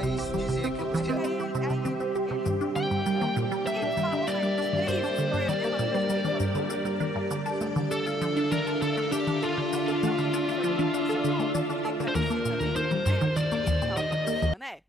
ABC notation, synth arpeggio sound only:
X:1
M:4/4
L:1/16
Q:1/4=99
K:Dm
V:1 name="Synth arpeggio sound" clef=bass
C, G G, C, C E E, C C G C, C, C C G C, | G,, D D, G,, G, B, B,, G, G, D G,, D, G, G, D G,, | G,, D D, G,, G, B, B,, G, G, D G,, D, G, G, D G,, | D, A A, D, D F F, D D A D, A, D D A D, |
D, A A, D, D F F, D D A D, A, D D A D, | [K:Eblyd] E,, B, B,, E,, E, G, G,, E, E, B, E,, B,, E, E, B, E,, |]